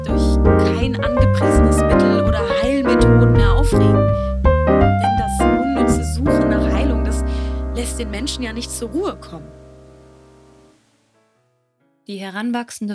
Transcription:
0.00 0.29 C5 medium
0.08 0.44 C2 medium
0.08 0.45 A#3 soft
0.08 0.45 D4 soft
0.08 0.45 D#4 soft
0.08 0.45 G4 medium
0.45 0.80 F2 medium
0.45 0.65 G#3 medium
0.45 0.66 C4 medium
0.45 0.66 D#4 medium
0.45 0.66 G4 medium
0.45 1.00 A#4 medium
0.82 1.03 G#2 medium
0.99 1.04 C#5 medium
1.03 1.18 D5 medium
1.03 muted upright bass stroke soft
1.17 1.54 G2 medium
1.17 1.72 C5 medium
1.41 1.88 A#3 medium
1.41 1.88 D4 medium
1.41 1.88 D#4 medium
1.41 1.88 G4 medium
1.55 1.90 D2 medium
1.78 2.11 D#5 medium
1.90 2.26 G2 medium
1.90 2.11 G3 medium
1.90 2.11 C4 medium
1.90 2.12 D4 medium
1.90 2.12 F4 medium
2.13 2.39 D5 medium
2.27 2.48 D#2 medium
2.39 2.49 A#4 medium
2.50 2.87 C#5 medium
2.50 muted upright bass stroke soft
2.63 2.98 C#2 medium
2.85 3.33 A#3 medium
2.85 3.33 B3 medium
2.85 3.33 D#4 medium
2.85 3.34 F4 medium
2.85 2.99 B4 medium
2.99 3.35 A#1 medium
2.99 3.27 A#4 medium
3.35 3.71 F1 medium
3.35 3.69 A#4 medium
3.72 4.07 G#1 medium
3.72 3.93 G#3 medium
3.72 3.93 C4 medium
3.72 3.94 D#4 medium
3.72 3.94 G4 medium
3.94 4.28 D5 medium
4.08 4.43 C2 medium
4.44 4.80 D#2 medium
4.44 4.68 C5 medium
4.67 4.79 G3 medium
4.67 4.79 C4 medium
4.67 4.80 D4 medium
4.67 4.80 G4 medium
4.67 4.81 D#5 medium
4.81 5.16 G2 medium
4.81 5.02 F5 medium
5.04 5.41 G5 medium
5.17 5.52 C2 medium
5.39 5.52 A#3 medium
5.39 5.52 B3 medium
5.39 5.52 D#4 medium
5.39 5.52 F4 medium
5.39 6.09 F5 medium
5.53 5.89 C#2 medium
5.75 5.88 A#3 medium
5.75 5.88 B3 medium
5.75 5.88 D#4 medium
5.75 5.89 G4 medium
5.90 6.25 D#2 medium
6.25 10.62 C2 medium
6.25 10.65 C3 medium
6.25 10.66 A#3 medium
6.25 10.67 D4 medium
6.25 10.67 D#4 medium
6.25 10.62 C5 medium

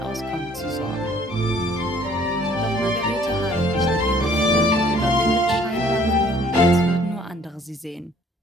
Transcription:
0.00 0.37 C2 medium
0.00 0.38 C3 medium
0.00 0.35 E4 medium
0.00 0.35 G4 medium
0.00 0.30 G5 medium
0.07 0.20 D5 medium
0.20 0.32 E5 medium
0.32 0.57 G5 medium
0.57 0.81 F1 medium
0.57 0.81 F2 medium
0.57 1.28 D4 medium
0.57 1.28 A4 medium
0.57 1.28 C5 medium
0.57 0.80 F5 medium
0.82 1.07 A1 medium
0.82 1.08 A2 medium
0.82 0.94 G5 medium
0.95 1.07 A5 medium
1.06 1.15 G1 medium
1.06 1.15 G2 medium
1.06 1.31 C6 medium
1.31 1.56 A1 medium
1.31 1.56 A2 medium
1.31 3.52 C4 medium
1.31 2.06 F4 medium
1.31 2.04 A4 medium
1.31 1.80 D6 medium
1.56 1.81 F1 medium
1.56 1.81 F2 medium
1.80 2.06 G1 medium
1.80 2.06 G2 medium
1.80 2.05 C6 loud
2.04 2.30 F1 medium
2.04 2.31 F2 medium
2.04 3.49 G4 medium
2.04 3.49 D5 medium
2.04 2.42 A#5 loud
2.30 2.54 G1 medium
2.30 2.55 G2 medium
2.42 2.54 A5 medium
2.54 2.79 A1 medium
2.54 2.79 A2 medium
2.54 2.78 G5 medium
2.79 2.87 A#1 medium
2.79 2.87 A#2 medium
2.79 3.03 C6 loud
3.03 3.11 A1 medium
3.03 3.12 A2 medium
3.03 3.08 A#5 loud
3.15 3.27 A5 loud
3.27 3.51 G1 medium
3.27 3.51 G2 medium
3.27 3.51 G5 loud
3.51 3.59 F1 medium
3.51 3.60 F2 medium
3.51 4.23 A3 medium
3.51 4.23 A4 medium
3.51 4.25 C5 medium
3.51 3.75 F5 loud
3.75 3.99 E1 medium
3.75 4.00 E2 medium
3.75 3.87 G5 loud
3.87 4.00 A5 loud
3.99 4.24 C2 medium
3.99 4.24 C6 loud
4.24 4.49 D2 medium
4.24 4.96 A3 medium
4.24 4.96 F4 medium
4.24 4.97 D5 medium
4.24 4.73 D6 loud
4.48 4.73 E1 medium
4.48 4.73 E2 medium
4.72 4.98 D2 medium
4.72 4.98 A5 loud
4.98 5.23 C2 medium
4.98 5.24 C2 medium
4.98 5.73 A3 medium
4.98 5.73 F4 medium
4.98 5.73 F5 loud
4.98 5.48 C6 loud
5.23 5.31 D2 medium
5.23 5.32 D2 medium
5.49 5.57 C2 medium
5.49 5.57 A5 loud
5.74 6.01 C2 medium
5.74 6.33 A#3 medium
5.74 6.33 G4 medium
5.74 6.13 E5 medium
5.74 6.53 G5 loud
6.01 6.28 D2 medium
6.28 6.54 C2 medium
6.54 6.83 F1 loud
6.54 6.84 F2 loud
6.54 6.83 C4 medium
6.54 6.83 F4 medium
6.54 6.83 A4 medium
6.54 6.83 F5 loud
6.54 6.83 F5 medium

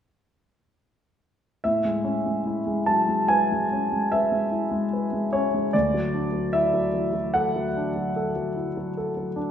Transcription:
1.64 5.70 A2 soft
1.64 2.88 E5 medium
1.85 2.18 G#3 soft
2.04 2.38 C#4 soft
2.26 2.59 G#3 soft
2.46 2.80 E4 soft
2.67 3.01 G#3 soft
2.86 3.09 F#3 soft
2.86 3.29 A5 medium
3.09 3.42 G#3 soft
3.28 3.63 B4 soft
3.28 4.10 G#5 medium
3.52 3.84 G#3 soft
3.72 4.04 C#4 soft
3.92 4.24 G#3 soft
4.12 4.44 B4 soft
4.12 5.32 E5 medium
4.32 4.63 G#3 soft
4.51 4.83 E4 soft
4.71 5.04 G#3 soft
4.93 5.25 B4 soft
5.13 5.45 G#3 soft
5.33 5.66 C#4 soft
5.33 5.74 C#5 medium
5.54 5.74 G#3 soft
5.73 9.50 D2 soft
5.73 6.55 D5 medium
5.94 6.27 F#3 soft
6.14 6.46 D4 soft
6.33 6.66 F#3 soft
6.53 6.86 E4 soft
6.53 7.34 E5 medium
6.74 7.06 F#3 soft
6.93 7.14 E3 soft
7.13 7.46 F#3 soft
7.34 7.67 A4 soft
7.34 9.36 F#5 medium
7.56 7.88 F#3 soft
7.77 8.09 D4 soft
7.96 8.29 F#3 soft
8.16 8.49 A4 soft
8.36 8.68 F#3 soft
8.56 8.88 E4 soft
8.77 9.09 F#3 soft
8.97 9.29 A4 soft
9.17 9.48 F#3 soft
9.36 9.50 D4 soft

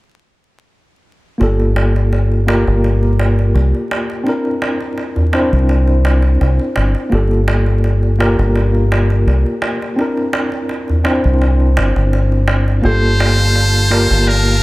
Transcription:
1.38 2.63 G1 medium
1.38 2.42 A#3 medium
1.38 2.43 F4 medium
1.38 2.44 G4 medium
1.38 darbuka tek soft
1.43 2.45 A4 medium
1.60 darbuka tek soft
1.76 darbuka tek medium
1.96 darbuka tek soft
2.13 darbuka tek soft
2.32 darbuka tek soft
2.47 2.73 A#3 medium
2.47 2.73 F4 medium
2.47 2.73 G4 medium
2.47 2.74 A#4 medium
2.47 darbuka tek medium
2.67 3.52 G1 medium
2.67 darbuka tek soft
2.84 darbuka tek soft
3.03 darbuka tek soft
3.19 darbuka tek medium
3.39 darbuka tek soft
3.54 3.71 C2 medium
3.54 darbuka tek soft
3.75 darbuka tek soft
3.91 darbuka tek medium
4.10 darbuka tek soft
4.24 5.28 C4 medium
4.24 5.29 D4 medium
4.24 5.30 E4 medium
4.24 darbuka tek soft
4.29 5.31 A#4 medium
4.45 darbuka tek soft
4.62 darbuka tek medium
4.80 darbuka tek soft
4.98 darbuka tek soft
5.16 darbuka tek soft
5.16 darbuka dum soft
5.32 5.58 C4 medium
5.32 5.59 D4 medium
5.32 5.59 E4 medium
5.32 5.59 C5 medium
5.32 darbuka tek medium
5.52 6.37 C2 medium
5.52 darbuka tek soft
5.69 darbuka tek soft
5.88 darbuka tek soft
6.05 darbuka tek medium
6.22 darbuka tek soft
6.41 6.57 C2 medium
6.41 darbuka tek soft
6.59 darbuka tek soft
6.76 6.93 G1 medium
6.76 darbuka tek medium
6.95 darbuka tek soft
7.10 8.35 G1 medium
7.10 8.14 A#3 medium
7.10 8.15 F4 medium
7.10 8.16 G4 medium
7.10 darbuka tek soft
7.15 8.17 A4 medium
7.31 darbuka tek soft
7.48 darbuka tek medium
7.66 darbuka tek soft
7.84 darbuka tek soft
8.03 darbuka tek soft
8.18 8.44 A#3 medium
8.18 8.45 F4 medium
8.18 8.45 G4 medium
8.18 8.45 A#4 medium
8.18 darbuka tek medium
8.38 9.23 G1 medium
8.38 darbuka tek soft
8.56 darbuka tek medium
8.75 darbuka tek soft
8.92 darbuka tek medium
9.10 darbuka tek soft
9.26 9.43 C2 medium
9.26 darbuka tek soft
9.46 darbuka tek soft
9.62 darbuka tek medium
9.82 darbuka tek soft
9.96 11.00 C4 medium
9.96 11.01 D4 medium
9.96 11.02 E4 medium
9.96 darbuka tek medium
10.01 11.03 A#4 medium
10.17 darbuka tek soft
10.33 darbuka tek medium
10.52 darbuka tek soft
10.69 darbuka tek soft
10.88 darbuka tek soft
10.88 darbuka dum soft
11.04 11.30 C4 medium
11.04 11.30 D4 medium
11.04 11.31 E4 medium
11.04 11.31 C5 medium
11.04 darbuka tek medium
11.24 11.76 C2 medium
11.24 darbuka tek soft
11.42 darbuka tek medium
11.60 darbuka tek soft
11.77 11.93 G1 medium
11.77 darbuka tek medium
11.96 12.80 G1 medium
11.96 darbuka tek soft
12.13 darbuka tek soft
12.32 darbuka tek soft
12.48 darbuka tek medium
12.68 darbuka tek soft
12.82 14.06 G1 medium
12.82 13.86 A#3 medium
12.82 13.87 F4 medium
12.82 13.87 G4 medium
12.82 14.30 C5 loud
12.82 14.62 F5 medium
12.82 14.62 A5 medium
12.82 darbuka tek soft
12.87 13.88 A4 medium
13.03 darbuka tek soft
13.20 darbuka tek medium
13.39 darbuka tek soft
13.55 darbuka tek soft
13.74 darbuka tek soft
13.90 14.16 A#3 medium
13.90 14.16 F4 medium
13.90 14.16 G4 medium
13.90 14.17 A#4 medium
13.90 darbuka tek medium
14.10 14.62 G1 medium
14.10 darbuka tek soft
14.27 14.62 A#4 loud
14.27 darbuka tek medium
14.46 darbuka tek soft

